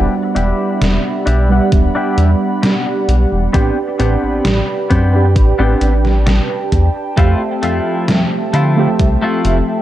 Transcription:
Already playing: G3 B3 D4 E4 G4 D5 E5 F#5 B5
0.35 E1 D4 E4 G4, closed hi-hat
0.81 E1, snare, closed hi-hat
1.26 B1 D4 E4 G4, closed hi-hat
1.49 G3 B3 D4 F#5
1.72 D1 F#5, kick, closed hi-hat
1.95 D4 E4 G4
2.18 E2, closed hi-hat
2.62 muted clean electric guitar stroke, snare, closed hi-hat
2.86 muted clean electric guitar stroke
3.08 B1, closed hi-hat
3.32 E1
3.53 A1 B3 C4 D4 G4 B4 G5 B5, kick, closed hi-hat
3.99 A1 B3 C4 D4 G4, closed hi-hat
4.23 A1
4.45 A1, snare, closed hi-hat
4.90 F#2 B3 C4 D4 G4, kick, closed hi-hat
5.13 D4 G4 B4
5.36 A1 A5, kick, closed hi-hat
5.59 A1 B3 C4 D4 G4
5.81 A1, closed hi-hat
6.05 snare
6.26 muted clean electric guitar stroke, snare, closed hi-hat
6.50 muted clean electric guitar stroke
6.72 E2, kick, closed hi-hat
7.16 F2 F3 A3 C4 E4 F4 G4 E5, kick, closed hi-hat
7.63 F2 A3 E4 F4, closed hi-hat
8.08 F2, snare, closed hi-hat
8.53 D3 A3 E4 F4, closed hi-hat
8.76 A3 C4 G4 E5
8.99 C2, kick, closed hi-hat
9.22 A3 E4 F4
9.45 F1, closed hi-hat

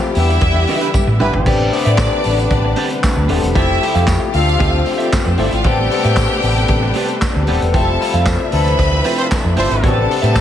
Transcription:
Already playing: C3 F3 G3 A3 C4 E4 G4
0.03 muted clean electric guitar stroke
0.15 E2 D3 E3 G3 B3 D4 E4 G4 E5, open hi-hat
0.29 muted clean electric guitar stroke, closed hi-hat
0.41 E2, kick, closed hi-hat
0.56 muted clean electric guitar stroke
0.67 D4 G4 B4 E5, open hi-hat
0.81 E4 G4 B4, muted clean electric guitar stroke, closed hi-hat
0.94 E5, kick, high tom, tambourine
1.07 A2, muted clean electric guitar stroke
1.20 G1 E3 G3 B3 D4 E4 G4 B4 D5 E5, mid tom
1.33 G#1, muted clean electric guitar stroke, floor tom
1.45 A1 C3 D3 G3 A3 B3 C4 D4 G4 B4 D5, kick, crash
1.72 D3 A3 B3 C4 G4, muted clean electric guitar stroke, open hi-hat
1.85 A2 C4 G4 B4 E5, closed hi-hat
1.98 muted clean electric guitar stroke, kick, snare, clap, closed hi-hat, tambourine
2.12 muted clean electric guitar stroke
2.24 A1, open hi-hat
2.38 muted clean electric guitar stroke, closed hi-hat
2.50 A1, kick, closed hi-hat
2.65 muted clean electric guitar stroke
2.76 C4 G4 B4 D5, open hi-hat
2.90 muted clean electric guitar stroke, closed hi-hat
3.03 kick, snare, clap, closed hi-hat, tambourine
3.16 D2, muted clean electric guitar stroke
3.28 D#1 D3 A3 B3 C4 G4 B4 D5, open hi-hat
3.42 E1, muted clean electric guitar stroke, closed hi-hat
3.54 F1 F3 A3 C4 E4 G4 A4 E5, kick, closed hi-hat
3.81 F3 A3 C4 E4 G4, muted clean electric guitar stroke, open hi-hat
3.94 F2 C4 G4 A4 F5, closed hi-hat
4.07 muted clean electric guitar stroke, kick, snare, clap, closed hi-hat, tambourine
4.20 muted clean electric guitar stroke
4.34 D2 D3 F3 C4 D4 F4 A4 F5, open hi-hat
4.46 muted clean electric guitar stroke, closed hi-hat
4.59 D2 C4 F4 A4 E5, kick, closed hi-hat
4.72 muted clean electric guitar stroke
4.86 muted clean electric guitar stroke, open hi-hat
4.98 C4 F4 A4 E5, closed hi-hat
5.03 G3 G4
5.12 A3 A4, kick, snare, clap, closed hi-hat, tambourine
5.21 B3 B4
5.26 F2 C4 C5, muted clean electric guitar stroke
5.37 G1 F3 C4 D4 E4 F4 A4 D5 E5, open hi-hat
5.47 E4 E5
5.52 G#1 F4 F5, muted clean electric guitar stroke, closed hi-hat
5.64 A1 C3 G3 B3 C4 D4 G4 A4 B4 D5 G5, kick, closed hi-hat
5.91 G3 B3 C4 D4 A4, open hi-hat
6.04 A2 C4 G4 B4 E5, closed hi-hat
6.16 muted clean electric guitar stroke, kick, snare, clap, closed hi-hat, tambourine
6.31 muted clean electric guitar stroke
6.42 A1, open hi-hat
6.57 muted clean electric guitar stroke, closed hi-hat
6.68 A1, kick, closed hi-hat
6.83 muted clean electric guitar stroke
6.94 C4 G4 B4, open hi-hat
6.98 D5
7.08 muted clean electric guitar stroke, closed hi-hat
7.22 kick, snare, clap, closed hi-hat, tambourine
7.36 D2, muted clean electric guitar stroke
7.47 D#1 G3 B3 C4 D4 G4 A4 B4 D5, open hi-hat
7.62 E1, muted clean electric guitar stroke, closed hi-hat
7.73 F1 C3 F3 G3 C4 E4 F4 G4 A4 E5 A5, kick, closed hi-hat
8.00 G3 C4 E4 F4 A4, muted clean electric guitar stroke, open hi-hat
8.14 F2 C4 G4 A4 F5, closed hi-hat
8.26 kick, snare, clap, closed hi-hat, tambourine
8.40 muted clean electric guitar stroke
8.52 D2 F3 C4 D4 E4 A4 B4 B5, open hi-hat
8.66 muted clean electric guitar stroke, closed hi-hat
8.79 D2, kick, closed hi-hat
8.92 muted clean electric guitar stroke
9.04 C4 F4 A4 E5, open hi-hat
9.18 F4 A4 C5, muted clean electric guitar stroke, closed hi-hat
9.31 kick, snare, clap, closed hi-hat, tambourine
9.44 F2, muted clean electric guitar stroke
9.56 G1 F3 C4 D4 E4 F4 G4 A4 C5 E5, open hi-hat
9.70 G#1, muted clean electric guitar stroke, closed hi-hat
9.83 A1 G3 B3 C4 D4 G4 A4 B4 D5 A5, kick, closed hi-hat
10.09 G3 B3 C4 D4 A4, open hi-hat
10.22 A2 C4 G4 B4 E5, closed hi-hat
10.36 muted clean electric guitar stroke, kick, snare, clap, closed hi-hat, tambourine

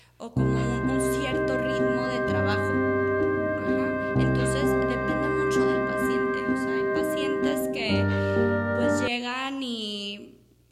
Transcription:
0.36 C2 G4 C5 D#5
0.83 C4 G4
1.32 D#4 G4
1.79 C4 G4
2.27 G2
2.73 C4 G4
3.20 D#4 G4
3.67 C4 G4
4.15 C2 G4 C5 D#5
4.62 C4 G4
5.09 D#4 G4
5.55 C4 G4
6.01 C4
6.48 C4 G4
6.95 D#4 G4
7.42 C4 G4
7.88 G2 G4 A#4 D5
8.36 A#3 G4
8.83 D4 G4

